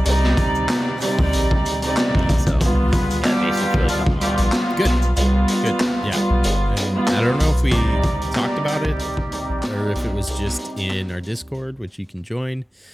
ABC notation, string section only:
X:1
M:4/4
L:1/16
Q:"Swing 16ths" 1/4=94
K:Cm
V:1 name="String section"
[C,G,Ed]6 [C,G,Ed]4- [C,G,Ed] [C,G,Ed]4 z | [G,=B,F]4 [G,B,F]6 [G,B,F]6 | [G,=B,F]6 [G,B,F]4- [G,B,F] [G,B,F]4 z | [C,G,Ed]4 [C,G,Ed]6 [C,G,Ed]6 |
[C,G,Ed]6 [C,G,Ed]4- [C,G,Ed] [C,G,Ed]4 z |]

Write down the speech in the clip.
oh So- man. Yeah, the basement's really coming along. Good. Good. Yeah. And I don't know if we talked about it or if it was just in our Discord, which you can join.